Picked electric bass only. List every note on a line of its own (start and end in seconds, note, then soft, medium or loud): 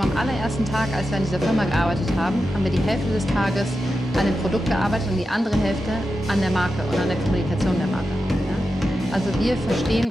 0.02 1.70 C#1 medium
1.74 1.90 G#1 loud
1.91 2.07 C#1 medium
2.08 2.40 B1 loud
2.43 3.25 F#1 medium
3.28 4.11 B1 medium
4.14 4.63 E1 medium
4.66 4.83 B1 loud
4.84 5.16 C#1 medium
5.53 7.22 C#1 medium
7.26 7.42 G#1 medium
7.43 7.59 C#1 medium
7.60 7.93 B1 loud
7.95 8.78 F#1 medium
8.82 9.30 B1 medium
9.34 9.82 E1 medium
9.86 10.02 C#1 medium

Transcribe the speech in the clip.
am allerersten Tag, als wir an dieser Firma gearbeitet haben, haben wir die Hälfte des Tages an dem Produkt gearbeitet und die andere Hälfte an der Marke und an der Kommunikation der Marke. Ja? Also wir verstehen